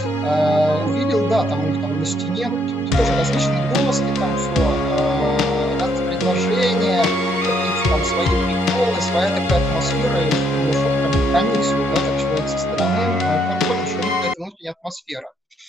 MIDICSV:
0, 0, Header, 1, 7, 480
1, 0, Start_track
1, 0, Key_signature, -5, "major"
1, 0, Tempo, 821918
1, 1708, Time_signature, 4, 2, 24, 8
1, 8373, End_track
2, 0, Start_track
2, 0, Title_t, "Violin section"
2, 0, Program_c, 0, 48
2, 4102, Note_on_c, 0, 85, 97
2, 4328, Note_off_c, 0, 85, 0
2, 4345, Note_on_c, 0, 87, 93
2, 4583, Note_on_c, 0, 85, 95
2, 4586, Note_off_c, 0, 87, 0
2, 4825, Note_off_c, 0, 85, 0
2, 4825, Note_on_c, 0, 84, 85
2, 4933, Note_off_c, 0, 84, 0
2, 5064, Note_on_c, 0, 82, 68
2, 5403, Note_off_c, 0, 82, 0
2, 8189, Note_on_c, 0, 84, 94
2, 8373, Note_off_c, 0, 84, 0
2, 8373, End_track
3, 0, Start_track
3, 0, Title_t, "Soft synth lead"
3, 0, Program_c, 1, 80
3, 33, Note_on_c, 1, 70, 77
3, 269, Note_off_c, 1, 70, 0
3, 273, Note_on_c, 1, 68, 69
3, 326, Note_off_c, 1, 68, 0
3, 396, Note_on_c, 1, 72, 75
3, 521, Note_on_c, 1, 73, 85
3, 529, Note_off_c, 1, 72, 0
3, 994, Note_off_c, 1, 73, 0
3, 1715, Note_on_c, 1, 77, 107
3, 1953, Note_on_c, 1, 75, 98
3, 1962, Note_off_c, 1, 77, 0
3, 2198, Note_on_c, 1, 73, 99
3, 2207, Note_off_c, 1, 75, 0
3, 2433, Note_off_c, 1, 73, 0
3, 2436, Note_on_c, 1, 72, 96
3, 2655, Note_off_c, 1, 72, 0
3, 2670, Note_on_c, 1, 73, 92
3, 3006, Note_off_c, 1, 73, 0
3, 3033, Note_on_c, 1, 70, 94
3, 3393, Note_on_c, 1, 72, 85
3, 3402, Note_off_c, 1, 70, 0
3, 3631, Note_on_c, 1, 70, 91
3, 3640, Note_off_c, 1, 72, 0
3, 4590, Note_off_c, 1, 70, 0
3, 5548, Note_on_c, 1, 73, 97
3, 5793, Note_on_c, 1, 70, 82
3, 5802, Note_off_c, 1, 73, 0
3, 6032, Note_on_c, 1, 72, 86
3, 6040, Note_off_c, 1, 70, 0
3, 6270, Note_off_c, 1, 72, 0
3, 6275, Note_on_c, 1, 73, 114
3, 7237, Note_on_c, 1, 75, 93
3, 7246, Note_off_c, 1, 73, 0
3, 7474, Note_on_c, 1, 77, 108
3, 7483, Note_off_c, 1, 75, 0
3, 7711, Note_off_c, 1, 77, 0
3, 7717, Note_on_c, 1, 78, 102
3, 8169, Note_off_c, 1, 78, 0
3, 8373, End_track
4, 0, Start_track
4, 0, Title_t, "String section"
4, 0, Program_c, 2, 48
4, 0, Note_on_c, 2, 44, 61
4, 0, Note_on_c, 2, 54, 58
4, 0, Note_on_c, 2, 58, 54
4, 0, Note_on_c, 2, 61, 54
4, 0, Note_on_c, 2, 68, 67
4, 1686, Note_off_c, 2, 68, 0
4, 1687, Note_off_c, 2, 54, 0
4, 1687, Note_off_c, 2, 58, 0
4, 1688, Note_off_c, 2, 44, 0
4, 1688, Note_off_c, 2, 61, 0
4, 1709, Note_on_c, 2, 56, 73
4, 1709, Note_on_c, 2, 77, 81
4, 1710, Note_on_c, 2, 61, 69
4, 3609, Note_off_c, 2, 56, 0
4, 3629, Note_on_c, 2, 54, 73
4, 3630, Note_on_c, 2, 68, 66
4, 3630, Note_on_c, 2, 70, 81
4, 5530, Note_off_c, 2, 54, 0
4, 5530, Note_off_c, 2, 70, 0
4, 7445, Note_off_c, 2, 77, 0
4, 7446, Note_off_c, 2, 61, 0
4, 7446, Note_off_c, 2, 68, 0
4, 7464, Note_on_c, 2, 66, 68
4, 7465, Note_on_c, 2, 57, 74
4, 8373, Note_off_c, 2, 57, 0
4, 8373, Note_off_c, 2, 66, 0
4, 8373, End_track
5, 0, Start_track
5, 0, Title_t, "Tine electric piano"
5, 0, Program_c, 3, 4
5, 0, Control_c, 3, 64, 127
5, 0, Note_on_c, 3, 44, 53
5, 28, Note_on_c, 3, 61, 45
5, 263, Note_on_c, 3, 54, 45
5, 498, Note_off_c, 3, 61, 0
5, 505, Note_on_c, 3, 61, 49
5, 733, Note_off_c, 3, 54, 0
5, 740, Note_on_c, 3, 54, 43
5, 973, Note_off_c, 3, 61, 0
5, 980, Note_on_c, 3, 61, 43
5, 1217, Note_off_c, 3, 54, 0
5, 1224, Note_on_c, 3, 54, 45
5, 1457, Note_off_c, 3, 61, 0
5, 1464, Note_on_c, 3, 61, 42
5, 1684, Note_off_c, 3, 44, 0
5, 1692, Note_off_c, 3, 54, 0
5, 1699, Note_off_c, 3, 61, 0
5, 1700, Note_on_c, 3, 49, 66
5, 1715, Control_c, 3, 64, 0
5, 1815, Control_c, 3, 64, 127
5, 2180, Note_on_c, 3, 56, 49
5, 2184, Note_on_c, 3, 61, 43
5, 2187, Note_on_c, 3, 65, 52
5, 2650, Note_off_c, 3, 56, 0
5, 2652, Note_off_c, 3, 61, 0
5, 2653, Note_off_c, 3, 65, 0
5, 2659, Note_on_c, 3, 56, 49
5, 2661, Note_on_c, 3, 61, 44
5, 2666, Note_on_c, 3, 65, 54
5, 3129, Note_off_c, 3, 56, 0
5, 3130, Note_off_c, 3, 61, 0
5, 3133, Note_off_c, 3, 65, 0
5, 3601, Note_off_c, 3, 49, 0
5, 3629, Note_on_c, 3, 54, 70
5, 3637, Control_c, 3, 64, 0
5, 3724, Control_c, 3, 64, 127
5, 4109, Note_on_c, 3, 65, 49
5, 4110, Note_on_c, 3, 66, 45
5, 4112, Note_on_c, 3, 70, 54
5, 4574, Note_off_c, 3, 65, 0
5, 4575, Note_off_c, 3, 66, 0
5, 4576, Note_off_c, 3, 70, 0
5, 4585, Note_on_c, 3, 65, 47
5, 4587, Note_on_c, 3, 66, 44
5, 4590, Note_on_c, 3, 70, 52
5, 5052, Note_off_c, 3, 65, 0
5, 5053, Note_off_c, 3, 66, 0
5, 5055, Note_off_c, 3, 70, 0
5, 5525, Note_off_c, 3, 54, 0
5, 5547, Note_on_c, 3, 49, 67
5, 5555, Control_c, 3, 64, 0
5, 5667, Control_c, 3, 64, 127
5, 6028, Note_on_c, 3, 61, 51
5, 6030, Note_on_c, 3, 65, 44
5, 6031, Note_on_c, 3, 68, 54
5, 6494, Note_off_c, 3, 61, 0
5, 6495, Note_off_c, 3, 65, 0
5, 6495, Note_off_c, 3, 68, 0
5, 6504, Note_on_c, 3, 61, 52
5, 6506, Note_on_c, 3, 65, 45
5, 6511, Note_on_c, 3, 68, 54
5, 6972, Note_off_c, 3, 61, 0
5, 6973, Note_off_c, 3, 65, 0
5, 6975, Note_off_c, 3, 68, 0
5, 7444, Note_off_c, 3, 49, 0
5, 7471, Note_on_c, 3, 54, 73
5, 7476, Control_c, 3, 64, 0
5, 7587, Control_c, 3, 64, 127
5, 7945, Note_on_c, 3, 66, 47
5, 7946, Note_on_c, 3, 68, 45
5, 7950, Note_on_c, 3, 69, 52
5, 8373, Note_off_c, 3, 54, 0
5, 8373, Note_off_c, 3, 66, 0
5, 8373, Note_off_c, 3, 68, 0
5, 8373, Note_off_c, 3, 69, 0
5, 8373, End_track
6, 0, Start_track
6, 0, Title_t, "Cello section"
6, 0, Program_c, 4, 48
6, 1706, Note_on_c, 4, 37, 106
6, 2164, Note_off_c, 4, 37, 0
6, 2184, Note_on_c, 4, 37, 89
6, 2643, Note_off_c, 4, 37, 0
6, 2666, Note_on_c, 4, 37, 95
6, 3604, Note_off_c, 4, 37, 0
6, 3623, Note_on_c, 4, 42, 96
6, 4082, Note_off_c, 4, 42, 0
6, 4105, Note_on_c, 4, 42, 91
6, 4563, Note_off_c, 4, 42, 0
6, 4585, Note_on_c, 4, 42, 90
6, 5523, Note_off_c, 4, 42, 0
6, 5544, Note_on_c, 4, 37, 100
6, 6003, Note_off_c, 4, 37, 0
6, 6025, Note_on_c, 4, 37, 98
6, 6483, Note_off_c, 4, 37, 0
6, 6507, Note_on_c, 4, 37, 101
6, 7444, Note_off_c, 4, 37, 0
6, 7462, Note_on_c, 4, 42, 108
6, 7922, Note_off_c, 4, 42, 0
6, 7945, Note_on_c, 4, 42, 86
6, 8373, Note_off_c, 4, 42, 0
6, 8373, End_track
7, 0, Start_track
7, 0, Title_t, "Drums"
7, 1704, Note_on_c, 9, 49, 83
7, 1704, Note_on_c, 9, 51, 68
7, 1706, Note_on_c, 9, 36, 98
7, 1762, Note_off_c, 9, 49, 0
7, 1762, Note_off_c, 9, 51, 0
7, 1764, Note_off_c, 9, 36, 0
7, 1946, Note_on_c, 9, 51, 56
7, 2005, Note_off_c, 9, 51, 0
7, 2189, Note_on_c, 9, 51, 78
7, 2193, Note_on_c, 9, 38, 92
7, 2247, Note_off_c, 9, 51, 0
7, 2251, Note_off_c, 9, 38, 0
7, 2427, Note_on_c, 9, 51, 63
7, 2485, Note_off_c, 9, 51, 0
7, 2662, Note_on_c, 9, 51, 72
7, 2666, Note_on_c, 9, 36, 86
7, 2721, Note_off_c, 9, 51, 0
7, 2724, Note_off_c, 9, 36, 0
7, 2909, Note_on_c, 9, 51, 47
7, 2967, Note_off_c, 9, 51, 0
7, 3147, Note_on_c, 9, 51, 67
7, 3151, Note_on_c, 9, 38, 97
7, 3206, Note_off_c, 9, 51, 0
7, 3209, Note_off_c, 9, 38, 0
7, 3384, Note_on_c, 9, 51, 51
7, 3443, Note_off_c, 9, 51, 0
7, 3624, Note_on_c, 9, 51, 68
7, 3683, Note_off_c, 9, 51, 0
7, 3870, Note_on_c, 9, 51, 55
7, 3929, Note_off_c, 9, 51, 0
7, 4109, Note_on_c, 9, 51, 80
7, 4113, Note_on_c, 9, 38, 98
7, 4168, Note_off_c, 9, 51, 0
7, 4172, Note_off_c, 9, 38, 0
7, 4349, Note_on_c, 9, 51, 62
7, 4407, Note_off_c, 9, 51, 0
7, 4582, Note_on_c, 9, 51, 73
7, 4586, Note_on_c, 9, 36, 82
7, 4641, Note_off_c, 9, 51, 0
7, 4644, Note_off_c, 9, 36, 0
7, 4825, Note_on_c, 9, 36, 86
7, 4827, Note_on_c, 9, 51, 51
7, 4883, Note_off_c, 9, 36, 0
7, 4885, Note_off_c, 9, 51, 0
7, 5065, Note_on_c, 9, 51, 65
7, 5068, Note_on_c, 9, 38, 105
7, 5123, Note_off_c, 9, 51, 0
7, 5126, Note_off_c, 9, 38, 0
7, 5303, Note_on_c, 9, 51, 48
7, 5361, Note_off_c, 9, 51, 0
7, 5545, Note_on_c, 9, 51, 69
7, 5546, Note_on_c, 9, 36, 104
7, 5603, Note_off_c, 9, 51, 0
7, 5604, Note_off_c, 9, 36, 0
7, 5785, Note_on_c, 9, 51, 58
7, 5843, Note_off_c, 9, 51, 0
7, 6022, Note_on_c, 9, 51, 80
7, 6027, Note_on_c, 9, 38, 94
7, 6081, Note_off_c, 9, 51, 0
7, 6085, Note_off_c, 9, 38, 0
7, 6265, Note_on_c, 9, 51, 62
7, 6323, Note_off_c, 9, 51, 0
7, 6499, Note_on_c, 9, 51, 73
7, 6505, Note_on_c, 9, 36, 85
7, 6557, Note_off_c, 9, 51, 0
7, 6564, Note_off_c, 9, 36, 0
7, 6743, Note_on_c, 9, 51, 53
7, 6802, Note_off_c, 9, 51, 0
7, 6983, Note_on_c, 9, 51, 69
7, 6987, Note_on_c, 9, 38, 94
7, 7041, Note_off_c, 9, 51, 0
7, 7045, Note_off_c, 9, 38, 0
7, 7224, Note_on_c, 9, 51, 50
7, 7283, Note_off_c, 9, 51, 0
7, 7465, Note_on_c, 9, 51, 69
7, 7524, Note_off_c, 9, 51, 0
7, 7710, Note_on_c, 9, 51, 58
7, 7768, Note_off_c, 9, 51, 0
7, 7946, Note_on_c, 9, 51, 83
7, 7950, Note_on_c, 9, 38, 98
7, 8004, Note_off_c, 9, 51, 0
7, 8009, Note_off_c, 9, 38, 0
7, 8190, Note_on_c, 9, 51, 61
7, 8249, Note_off_c, 9, 51, 0
7, 8373, End_track
0, 0, End_of_file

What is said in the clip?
э, увидел, да, там у них там на стене тут, тут тоже различные доски, там все, э, раз предложения, какие-то там свои приколы, своя такая атмосфера, чтобы зашел, прям проникся, вот, да, так человек со стороны, я понял, что у них какая-то внутренняя атмосфера.